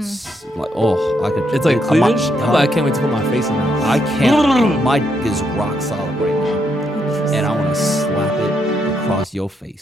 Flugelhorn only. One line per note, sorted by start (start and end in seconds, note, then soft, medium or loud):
0.42 0.83 A4 medium
0.82 1.20 C5 medium
1.19 1.59 B4 medium
1.57 1.97 C5 medium
1.96 2.37 D5 medium
2.35 2.75 C5 medium
2.74 3.13 B4 medium
6.21 9.24 D5 medium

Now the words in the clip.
s- like oh, I could. It's like it- cleavage. I'm like, I can't wait to put my face in that. I can't. my dick is rock solid right now, interesting. and I want to slap it across your face.